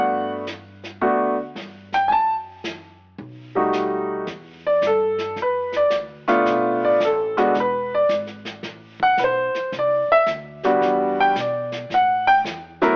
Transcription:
Already playing: G2 A3 B3 D4 F#4 F#5
0.47 snare, hi-hat pedal
0.83 snare
1.01 D2 A3 B3 D4 F#4, brush sweep, kick
1.55 G2, snare, hi-hat pedal
1.92 G5, snare
2.08 F#2 G#5, brush sweep, kick
2.12 A5
2.64 snare, hi-hat pedal
3.18 B1, brush sweep, kick
3.55 G3 A3 D#4 F#4
3.73 snare, hi-hat pedal
4.27 E2, brush sweep, kick, snare
4.67 D5
4.82 G2, kick, snare, hi-hat pedal
4.87 A4
5.18 snare
5.36 F#2, brush sweep, kick, snare
5.42 B4
5.72 snare
5.77 D5
5.90 D2, kick, snare, hi-hat pedal
6.27 A3 B3 D4 F4, snare
6.45 B1, brush sweep, kick, snare
6.84 D5
7.00 A1, kick, snare, hi-hat pedal
7.05 A4
7.37 G#3 B3 D4 F#4, snare
7.54 E1, brush sweep, kick, snare
7.60 B4
7.94 D5
8.09 G#1, kick, snare, hi-hat pedal
8.27 snare
8.45 snare
8.63 A1, brush sweep, kick, snare
9.00 F#5, kick
9.18 B1 B4, kick, snare, hi-hat pedal
9.24 C5
9.54 muted upright bass stroke, snare
9.72 C2, brush sweep, kick, snare
9.79 D5
10.08 E5, muted upright bass stroke
10.27 D2, kick, snare, hi-hat pedal
10.63 G3 B3 D4 F#4, snare
10.81 E2, brush sweep, kick, snare
11.20 G5
11.36 B2, kick, snare, hi-hat pedal
11.40 D5
11.72 snare
11.90 A2, brush sweep, kick, snare
11.94 F#5
12.27 G5
12.44 E2, kick, snare, hi-hat pedal
12.81 F#3 A3 B3 E4 A#4, snare

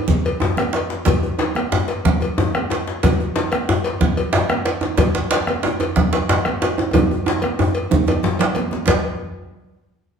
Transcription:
0.08 bombo rim, bombo low, high conga, low conga
0.25 cowbell, djembe tone
0.40 bombo rim, djembe slap, djembe tone, djembe bass
0.57 bombo rim, cowbell, high conga, djembe bass
0.73 cowbell, djembe slap, high conga
0.90 djembe slap
1.05 bombo low, cowbell, djembe slap, high conga, low conga, djembe bass
1.23 djembe slap, djembe tone
1.39 cowbell, djembe slap, djembe tone
1.55 bombo rim, cowbell, high conga
1.72 djembe slap, djembe tone, djembe bass
1.88 bombo rim, cowbell, djembe slap
2.05 bombo low, djembe slap, high conga, low conga
2.21 cowbell, djembe slap, djembe tone
2.38 djembe slap, high conga, djembe tone, djembe bass
2.55 bombo rim, cowbell, high conga
2.70 cowbell, djembe slap, djembe tone
2.87 bombo rim, djembe slap
3.03 bombo low, cowbell, djembe slap, high conga, djembe bass, low conga
3.20 djembe slap, djembe tone
3.36 cowbell, djembe slap, djembe tone
3.52 bombo rim, cowbell, high conga
3.69 djembe slap, djembe tone, djembe bass
3.84 bombo rim, cowbell, djembe slap
4.01 bombo low, djembe slap, high conga, low conga
4.17 cowbell, djembe slap, djembe tone
4.33 djembe slap, high conga, djembe bass
4.49 bombo rim, cowbell, high conga
4.65 cowbell, djembe slap
4.81 bombo rim, djembe slap, djembe tone, high conga
4.97 bombo low, cowbell, djembe slap, high conga, low conga, djembe bass
5.15 djembe slap, djembe tone
5.31 cowbell, djembe slap
5.47 bombo rim, cowbell, high conga
5.63 djembe slap, djembe tone
5.80 bombo rim, cowbell, djembe slap, djembe tone
5.96 bombo low, djembe slap, high conga, low conga
6.13 cowbell, djembe slap, djembe tone
6.29 djembe slap, high conga, djembe bass
6.45 bombo rim, cowbell, high conga
6.62 cowbell, djembe slap, djembe tone
6.78 bombo rim, djembe slap, djembe tone, high conga
6.93 bombo rim, bombo low, cowbell, djembe tone, high conga, djembe bass, low conga
7.11 bombo rim, high conga, djembe tone
7.26 bombo rim, djembe slap, djembe tone
7.42 bombo rim, cowbell, high conga
7.59 djembe tone, high conga, djembe bass
7.75 bombo rim, cowbell
7.91 bombo low, djembe slap, djembe tone, high conga, low conga
8.07 bombo rim, cowbell, djembe slap, high conga, djembe tone
8.23 bombo rim, djembe slap, low conga, djembe bass
8.39 bombo rim, cowbell, djembe slap, low conga, djembe bass
8.55 cowbell, djembe slap, high conga
8.71 djembe slap, high conga
8.87 bombo low, cowbell, djembe slap, low conga, djembe bass

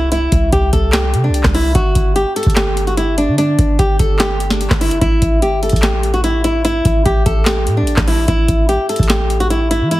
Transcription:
Already playing: C2, impact
0.12 E4, closed hi-hat
0.32 C2, kick, closed hi-hat
0.52 C2 G4, kick, closed hi-hat
0.73 C2 A4, kick, closed hi-hat
0.93 G4, snare, clap, closed hi-hat
1.14 C3, closed hi-hat
1.24 D4
1.29 C2
1.34 closed hi-hat
1.43 C2, kick, cross-stick, snare, clap
1.54 E4, open hi-hat
1.75 G1 F#4, kick, closed hi-hat
1.95 G1, kick, closed hi-hat
2.16 G4, closed hi-hat
2.36 A4, closed hi-hat
2.43 G1, kick, closed hi-hat
2.50 closed hi-hat
2.56 G4, snare, clap, closed hi-hat
2.77 closed hi-hat
2.87 F#4, closed hi-hat
2.97 E4, closed hi-hat
3.18 D4, closed hi-hat
3.28 D3
3.38 D4, closed hi-hat
3.59 G1, kick, closed hi-hat
3.79 G1 G4, kick, closed hi-hat
3.99 G1 A4, kick, closed hi-hat
4.19 G4, snare, clap, closed hi-hat
4.40 closed hi-hat
4.50 D4, snare
4.61 closed hi-hat
4.70 G1, kick, cross-stick, snare, clap
4.81 E4, closed hi-hat, open hi-hat
4.91 F#1, closed hi-hat
5.01 A1 E4, kick, closed hi-hat
5.22 A1, kick, closed hi-hat
5.42 G1 G4, closed hi-hat
5.63 A4, closed hi-hat
5.69 A1, kick, closed hi-hat
5.76 closed hi-hat
5.82 G4, snare, clap, closed hi-hat
6.03 closed hi-hat
6.14 F#4, closed hi-hat
6.24 E4, closed hi-hat
6.44 E4, closed hi-hat
6.65 E4, closed hi-hat
6.85 A1, kick, closed hi-hat
7.05 A1 G4, kick, closed hi-hat
7.26 A1 A4, kick, closed hi-hat
7.46 G4, snare, clap, closed hi-hat
7.67 A2, closed hi-hat
7.77 D4
7.82 A1
7.87 closed hi-hat
7.97 A1, kick, cross-stick, snare, clap
8.08 E4, open hi-hat
8.28 A1 E4, kick, closed hi-hat
8.48 A1, kick, closed hi-hat
8.69 G4, closed hi-hat
8.89 A4, closed hi-hat
8.96 A1, kick, closed hi-hat
9.03 closed hi-hat
9.09 G4, snare, clap, closed hi-hat
9.30 closed hi-hat
9.40 F#4, closed hi-hat
9.50 E4, closed hi-hat
9.71 E4, closed hi-hat
9.81 E3
9.91 E4, closed hi-hat

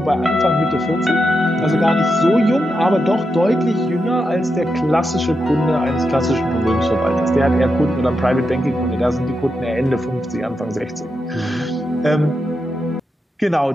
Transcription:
Already playing: E3 F#3 G#3 B3 F#4 F#5
0.26 E5 D#6
0.67 B3
1.07 F#5
1.47 F#5
1.88 E5
4.24 E2 E3 E4
4.57 F#3
4.67 B4
5.46 A#4
5.87 B4 D#6
6.67 C#5 C#6
7.07 F#3
9.04 E3
9.31 G#3
9.85 B3

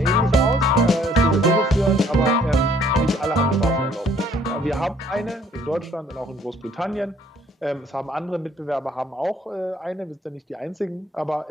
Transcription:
0.05 A#1 C4 E4 A#4 D5, closed hi-hat
0.21 B1, muted clean electric guitar stroke
0.33 C2 C4 E4 E5, kick, closed hi-hat
0.61 C4 E4 A#4 D5, muted clean electric guitar stroke, closed hi-hat
0.76 A#1 A#3 C4 C5, closed hi-hat
0.88 muted clean electric guitar stroke, snare, closed hi-hat
1.03 E4 E5, muted picked electric bass stroke, muted clean electric guitar stroke, closed hi-hat
1.15 G1 A#3 C4 E4 A#4 D5 E5, kick, snare, closed hi-hat
1.31 G3, muted clean electric guitar stroke, snare
1.43 E3 C4 E4 A#4 C5 E5, closed hi-hat
1.70 C2, muted clean electric guitar stroke, kick, snare, open hi-hat
1.86 G3, muted clean electric guitar stroke
1.98 muted clean electric guitar stroke, snare, closed hi-hat
2.13 C3 A#3 C4 C5, muted clean electric guitar stroke, kick
2.25 A#3 C4 E4 A#4 D5, closed hi-hat
2.40 B1, muted clean electric guitar stroke
2.53 C2 C4 E4 E5, kick, closed hi-hat
2.80 C4 E4 A#4 D5, muted clean electric guitar stroke, closed hi-hat
2.95 C2 A#3 C4 C5, kick, closed hi-hat
3.08 muted clean electric guitar stroke, snare, closed hi-hat
3.23 E4 E5, muted clean electric guitar stroke, muted picked electric bass stroke, closed hi-hat
3.35 G1 A#3 C4 E4 A#4 D5 E5, closed hi-hat
3.51 G3, muted clean electric guitar stroke, snare
3.63 E3 C4 E4 A#4 C5 E5, muted picked electric bass stroke, kick, closed hi-hat
3.78 C3
3.89 muted clean electric guitar stroke, snare, open hi-hat
4.05 C2 G3, muted clean electric guitar stroke, kick
4.17 A#3 A#4, muted clean electric guitar stroke, muted picked electric bass stroke, snare, closed hi-hat
4.33 C2 A#3, muted clean electric guitar stroke, kick
4.45 A#3 C4 E4 A#4 D5, closed hi-hat
4.61 B1, muted clean electric guitar stroke
4.73 C2 C4, kick, closed hi-hat
4.99 C4 E4 A#4 D5, muted clean electric guitar stroke, closed hi-hat
5.16 A#1 A#3, closed hi-hat
5.27 muted clean electric guitar stroke, snare, closed hi-hat
5.42 muted clean electric guitar stroke, muted picked electric bass stroke, closed hi-hat
5.53 G1 A#3 C4 E4 A#4 D5, kick, snare, closed hi-hat
5.70 G3, muted clean electric guitar stroke, snare
5.81 E3, muted clean electric guitar stroke, closed hi-hat
6.09 C2 C4 E4 A#4 D5, muted clean electric guitar stroke, kick, snare, open hi-hat
6.24 G3, muted clean electric guitar stroke
6.37 muted clean electric guitar stroke, snare, closed hi-hat
6.51 C3 A#3, muted clean electric guitar stroke, kick
6.62 A#3 C4 E4 A#4 D5, closed hi-hat
6.79 B1, muted clean electric guitar stroke
6.92 C2 C4, kick, closed hi-hat
7.18 C4 E4 A#4 D5, muted clean electric guitar stroke, closed hi-hat
7.35 C2 A#3, kick, closed hi-hat
7.47 muted clean electric guitar stroke, snare, closed hi-hat
7.62 muted clean electric guitar stroke, muted picked electric bass stroke, closed hi-hat
7.74 G1 A#3 C4 E4 A#4 D5, snare, closed hi-hat
7.90 G3, muted clean electric guitar stroke, snare
8.02 C3 E3 B3 D#4 A4 D#5, kick, snare
8.13 C4 E4 A#4 E5
8.18 C2
8.30 muted clean electric guitar stroke, high tom
8.45 C2 G3, muted clean electric guitar stroke, high tom
8.58 G1, muted clean electric guitar stroke, mid tom
8.73 A#3, muted clean electric guitar stroke
8.85 A#1 A#3 C4 E4 A#4 D5, floor tom
9.00 B1, muted clean electric guitar stroke, floor tom

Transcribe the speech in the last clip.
ähnlich aus, äh, ist ein bisschen irreführend, aber ähm, nicht alle haben eine BaFin-Erlaubnis. Ja, mhm. Wir haben eine in Deutschland und auch in Großbritannien. Ähm, es haben andere Mitbewerber haben auch äh, eine, wir sind ja nicht die einzigen, aber